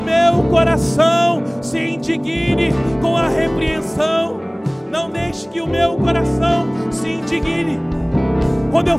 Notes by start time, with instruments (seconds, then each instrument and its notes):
Already playing: flute section C5 E5 A5 E6
0.33 felt piano C3 G3
0.37 analog synth bass C2, felt piano A#3 D4
0.42 felt piano E4 A4
2.35 analog synth bass A#1
2.47 analog synth bass C2, felt piano C3 G3 A#3 D4
2.52 felt piano E4 A4
2.85 analog synth bass A1
3.16 analog synth bass F1, felt piano F3 C4
3.22 felt piano E4 G4
3.28 felt piano A4
5.17 analog synth bass E1
5.65 analog synth bass F1, felt piano F3 C4 E4
5.69 felt piano G4 C5
5.97 felt piano C3 G3
6.02 analog synth bass C2, felt piano A#3 D4
6.07 felt piano E4 A4
8.00 analog synth bass A#1
8.13 analog synth bass C2, felt piano C3 G3 A#3 D4
8.17 felt piano E4 G#4
8.25 felt piano A4
8.50 analog synth bass A1
8.80 felt piano F3 C4
8.85 analog synth bass F1